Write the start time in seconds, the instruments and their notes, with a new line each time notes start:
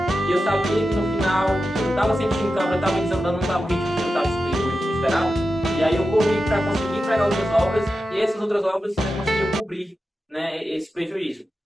Already playing: tenor saxophone F4
0.07 fingered electric bass G1, reed electric piano G3 B3 D4 B4, tenor saxophone G4, kick, snare, closed hi-hat
0.36 reed electric piano G3 B3 D4 D5, closed hi-hat
0.49 fingered electric bass G1
0.63 fingered electric bass G1, reed electric piano G3 B3 D4 B4, snare, closed hi-hat
0.68 tenor saxophone E4
0.91 fingered electric bass B1, reed electric piano G3 B3 D4 B4, kick, closed hi-hat
1.19 fingered electric bass A1, reed electric piano G3 B3 D4 B4, tenor saxophone D4, kick, snare, closed hi-hat
1.47 fingered electric bass G1, reed electric piano G3 B3 D4 B4, kick, closed hi-hat
1.62 snare
1.75 fingered electric bass B1, reed electric piano G3 B3 D4 B4, snare, closed hi-hat
1.79 tenor saxophone B3
2.02 fingered electric bass G1, reed electric piano G3 B3 D4 B4, tenor saxophone C4, kick, closed hi-hat
2.31 fingered electric bass F1, reed electric piano F3 A3 C4 A4, kick, snare, closed hi-hat
2.58 reed electric piano F3 A3 C4 A4, tenor saxophone D4, closed hi-hat
2.72 fingered electric bass F1
2.86 fingered electric bass A1, reed electric piano F3 A3 C4 G4, tenor saxophone E4, snare, closed hi-hat
3.13 fingered electric bass F1, reed electric piano F3 A3 C4 A4, kick, closed hi-hat
3.41 fingered electric bass F1, reed electric piano F3 A3 C4 A4, kick, snare, closed hi-hat
3.69 fingered electric bass G1, reed electric piano F3 A3 C4 A4, tenor saxophone F4, kick, closed hi-hat
3.84 snare
3.97 reed electric piano F3 A3 C4 C5, snare, closed hi-hat
4.24 fingered electric bass F1, reed electric piano F3 A3 C4 A4, kick, closed hi-hat
4.38 fingered electric bass F1
4.52 fingered electric bass E1, reed electric piano E3 G3 B3 G4, tenor saxophone G4, kick, snare, closed hi-hat
4.81 reed electric piano E3 G3 B3 G4, closed hi-hat
4.93 fingered electric bass E1
5.07 fingered electric bass E1, reed electric piano E3 G3 B3 E4, tenor saxophone E4, snare, closed hi-hat
5.36 fingered electric bass G1, reed electric piano E3 G3 B3 E4, kick, closed hi-hat
5.63 fingered electric bass F1, reed electric piano E3 G3 B3 G4, tenor saxophone E4, kick, snare, closed hi-hat
5.91 fingered electric bass E1, reed electric piano E3 G3 B3 G4, kick, closed hi-hat
6.18 fingered electric bass G1, reed electric piano E3 G3 B3 G4, tenor saxophone D4, snare, closed hi-hat
6.46 fingered electric bass G1, reed electric piano E3 G3 B3 G4, kick, closed hi-hat
6.73 fingered electric bass F1, reed electric piano F3 A3 C4 A4, tenor saxophone C4, kick, snare, closed hi-hat
7.02 reed electric piano F3 A3 C4 A4, closed hi-hat
7.16 fingered electric bass F1
7.30 fingered electric bass A1, reed electric piano F3 A3 C4 B4, tenor saxophone A3, snare, closed hi-hat
7.58 fingered electric bass F1, reed electric piano F3 A3 C4 A4, kick, closed hi-hat
7.87 kick, crash
8.97 fingered electric bass C2, reed electric piano E3 G3 C4 G4, tonewheel organ C5 E5 G5 C6, kick, snare, crash
9.26 fingered electric bass D2, reed electric piano E3 G3 C4 G4, tenor saxophone A4, closed hi-hat
9.52 reed electric piano E3 G3 C4 G4, tenor saxophone G4, snare, closed hi-hat